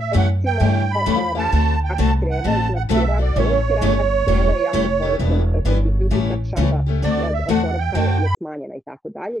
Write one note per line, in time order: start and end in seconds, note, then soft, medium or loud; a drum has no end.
0.00 0.13 A2 medium
0.00 0.16 E5 medium
0.13 0.59 F#2 medium
0.13 0.25 C#3 medium
0.13 0.25 E3 medium
0.13 0.26 G3 medium
0.13 0.26 A3 medium
0.13 0.26 C#4 medium
0.13 0.26 E4 medium
0.13 0.26 G4 medium
0.13 0.26 A4 medium
0.13 0.29 F#5 medium
0.46 0.92 G5 loud
0.60 1.05 G2 medium
0.60 0.82 C#3 medium
0.60 0.82 E3 medium
0.60 0.82 G3 medium
0.60 0.83 A3 medium
0.60 0.83 C#4 medium
0.60 0.82 E4 medium
0.60 0.83 G4 medium
0.60 0.82 A4 medium
0.91 1.33 B5 loud
1.06 1.51 E2 medium
1.06 1.18 C#3 medium
1.06 1.18 E3 medium
1.06 1.18 G3 medium
1.06 1.18 A3 medium
1.06 1.18 C#4 medium
1.06 1.18 E4 medium
1.06 1.18 G4 medium
1.06 1.18 A4 loud
1.35 1.51 A3 soft
1.35 1.52 C#4 medium
1.35 1.51 G4 medium
1.35 1.80 A5 loud
1.52 1.97 D2 medium
1.52 1.74 D3 medium
1.52 1.74 A3 medium
1.52 1.74 C4 medium
1.52 1.75 F#4 medium
1.52 1.75 A4 medium
1.84 2.00 G5 medium
1.98 2.43 C2 medium
1.98 2.10 D3 medium
1.98 2.10 A3 medium
1.98 2.10 C4 medium
1.98 2.10 F#4 medium
1.98 2.10 A4 medium
1.98 2.14 A5 loud
2.30 2.46 F#5 medium
2.44 2.89 A1 medium
2.44 2.66 D3 medium
2.44 2.66 A3 medium
2.44 2.66 C4 medium
2.44 2.66 F#4 medium
2.44 2.66 A4 medium
2.44 2.73 A5 loud
2.76 2.83 F#5 medium
2.89 3.34 B1 medium
2.89 3.01 D3 medium
2.89 3.01 A3 medium
2.89 3.01 C4 medium
2.89 3.01 F#4 medium
2.89 3.02 A4 medium
2.93 3.19 E5 loud
3.18 3.36 C4 soft
3.18 3.35 F#4 medium
3.18 3.35 A4 medium
3.18 3.38 D5 medium
3.36 3.80 A1 medium
3.36 3.57 C#3 medium
3.36 3.58 E3 medium
3.36 3.58 G3 medium
3.36 3.58 A3 medium
3.36 3.58 C#4 medium
3.36 3.58 E4 medium
3.36 3.58 G4 medium
3.36 3.58 A4 medium
3.36 5.16 C#5 loud
3.81 4.26 G1 medium
3.81 3.93 C#3 medium
3.81 3.93 E3 medium
3.81 3.93 G3 medium
3.81 3.94 A3 medium
3.81 3.94 C#4 medium
3.81 3.93 E4 loud
3.81 3.94 G4 loud
3.81 3.93 A4 medium
4.27 4.55 E1 medium
4.27 4.49 C#3 medium
4.27 4.49 E3 medium
4.27 4.49 G3 medium
4.27 4.50 A3 medium
4.27 4.50 C#4 medium
4.27 4.50 E4 medium
4.27 4.50 G4 medium
4.27 4.50 A4 medium
4.57 muted upright bass stroke soft
4.73 5.18 F1 medium
4.73 4.85 C#3 medium
4.73 4.85 E3 medium
4.73 4.85 G3 loud
4.73 4.85 A3 medium
4.73 4.85 C#4 medium
4.73 4.85 E4 medium
4.73 4.85 G4 medium
4.73 4.85 A4 loud
5.02 5.19 A3 soft
5.02 5.19 C#4 soft
5.02 5.18 G4 medium
5.19 5.64 E1 medium
5.19 5.41 E3 medium
5.19 5.41 G3 medium
5.19 5.41 B3 medium
5.19 5.42 D4 medium
5.19 5.41 E4 medium
5.19 5.41 G4 medium
5.19 5.42 B4 medium
5.65 6.09 G1 medium
5.65 5.77 E3 medium
5.65 5.77 G3 medium
5.65 5.77 B3 medium
5.65 5.77 D4 medium
5.65 5.77 E4 medium
5.65 5.77 G4 medium
5.65 5.77 B4 medium
6.11 6.56 A1 medium
6.11 6.32 C#3 medium
6.11 6.33 E3 medium
6.11 6.33 G3 medium
6.11 6.33 A3 medium
6.11 6.33 C#4 medium
6.11 6.33 E4 medium
6.11 6.33 G4 medium
6.11 6.33 A4 medium
6.57 7.01 C#2 medium
6.57 6.68 C#3 medium
6.57 6.69 E3 medium
6.57 6.68 G3 medium
6.57 6.69 A3 medium
6.57 6.69 C#4 medium
6.57 6.69 E4 medium
6.57 6.69 G4 medium
6.57 6.69 A4 medium
6.86 7.03 A3 soft
6.86 7.03 C#4 soft
6.86 7.02 G4 medium
7.02 7.47 D2 medium
7.02 7.25 D3 medium
7.02 7.25 A3 medium
7.02 7.25 C4 medium
7.02 7.25 F#4 medium
7.02 7.26 A4 medium
7.02 7.33 D5 medium
7.34 7.48 E5 medium
7.49 7.93 E2 medium
7.49 7.60 D3 medium
7.49 7.61 A3 medium
7.49 7.61 C4 medium
7.49 7.61 F#4 medium
7.49 7.61 A4 medium
7.49 7.80 F#5 medium
7.79 8.26 G5 loud
7.94 8.35 F#2 medium
7.94 8.16 D3 medium
7.94 8.16 A3 medium
7.94 8.17 C4 medium
7.94 8.16 F#4 medium
7.94 8.17 A4 medium
8.25 8.35 B5 loud